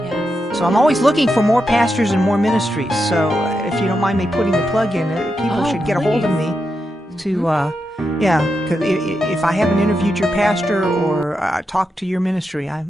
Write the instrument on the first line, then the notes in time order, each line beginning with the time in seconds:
grand piano
Already playing: D#5
0.11 F3 D#4 C5
0.50 G#3 C#4 A#4
0.69 A#3 G4
0.89 D#3 C4 G#4
1.27 C3 G4 D#5
1.67 G#2 C5 G#5
2.09 G2 C5 G5
2.48 A#2 D5 A#5
2.90 G#2 C5 G#5
3.12 G#4 F5
3.30 G#3 A#4 G5
3.71 A#2 G#4 F5
4.13 F2
4.33 F4 D5
4.53 C3 G4 D#5
4.95 C4
5.16 G#4 F5
5.38 A#2 A#4 G5
5.80 D3
6.03 G#4 F5
6.23 D#3 A#3 D#4 G4 D#5
7.55 A#4
7.98 D#2 D#3 A#3 G4
8.39 D#3 C5
8.81 D#3 D5
9.21 D#3 D#5
9.62 F2 F3 A#3 F4 D5
10.01 F3
10.23 D#5
10.42 F3 F5
10.63 D5
10.83 F3 A#4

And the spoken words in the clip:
Yes. So I'm yes. always looking for more pastors and more ministries. So if you don't mind me putting a plug in, uh, people oh, should get please. a hold of me to. Mm-hmm. Uh, yeah, because if I haven't interviewed your pastor or uh, talked to your ministry, I,